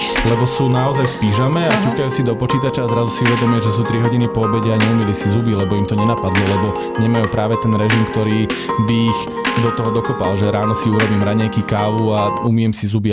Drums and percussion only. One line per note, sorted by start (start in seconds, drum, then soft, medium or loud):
0.17 snare loud
0.17 clap loud
0.17 closed hi-hat medium
0.27 snare medium
0.37 closed hi-hat medium
0.56 closed hi-hat loud
0.76 closed hi-hat medium
0.95 closed hi-hat medium
1.05 cross-stick loud
1.14 closed hi-hat medium
1.34 closed hi-hat medium
1.53 closed hi-hat medium
1.72 snare loud
1.72 clap loud
1.72 closed hi-hat medium
1.92 closed hi-hat medium
1.98 closed hi-hat medium
2.05 closed hi-hat medium
2.50 closed hi-hat medium
2.69 closed hi-hat medium
2.89 closed hi-hat medium
3.08 closed hi-hat medium
3.26 snare loud
3.26 clap loud
3.26 closed hi-hat medium
3.37 snare medium
3.46 closed hi-hat medium
3.66 closed hi-hat loud
3.85 closed hi-hat medium
4.05 closed hi-hat medium
4.24 closed hi-hat medium
4.44 closed hi-hat medium
4.63 closed hi-hat medium
4.81 snare loud
4.81 clap loud
4.81 closed hi-hat medium
5.01 closed hi-hat medium
5.21 closed hi-hat loud
5.40 open hi-hat medium
5.59 closed hi-hat medium
5.79 closed hi-hat medium
5.98 closed hi-hat medium
6.18 closed hi-hat medium
6.36 snare loud
6.36 clap loud
6.36 closed hi-hat medium
6.46 snare medium
6.56 closed hi-hat medium
6.76 closed hi-hat loud
6.95 closed hi-hat medium
7.14 closed hi-hat medium
7.24 cross-stick loud
7.34 closed hi-hat medium
7.53 closed hi-hat medium
7.72 closed hi-hat medium
7.91 snare loud
7.91 clap loud
7.91 closed hi-hat medium
8.11 closed hi-hat medium
8.17 closed hi-hat medium
8.24 closed hi-hat medium
8.30 closed hi-hat loud
8.50 cross-stick medium
8.50 snare medium
8.50 open hi-hat medium
8.69 closed hi-hat medium
8.89 closed hi-hat medium
9.08 closed hi-hat medium
9.27 closed hi-hat medium
9.46 snare loud
9.46 clap loud
9.46 closed hi-hat medium
9.56 snare medium
9.66 closed hi-hat medium
9.85 closed hi-hat loud
10.05 closed hi-hat medium
10.24 closed hi-hat medium
10.44 closed hi-hat medium
10.63 closed hi-hat medium
10.82 closed hi-hat medium
11.01 snare loud
11.01 clap loud
11.01 closed hi-hat medium
11.21 closed hi-hat medium
11.40 closed hi-hat loud
11.60 open hi-hat medium
11.79 closed hi-hat medium
11.98 closed hi-hat medium
12.18 closed hi-hat medium
12.37 closed hi-hat medium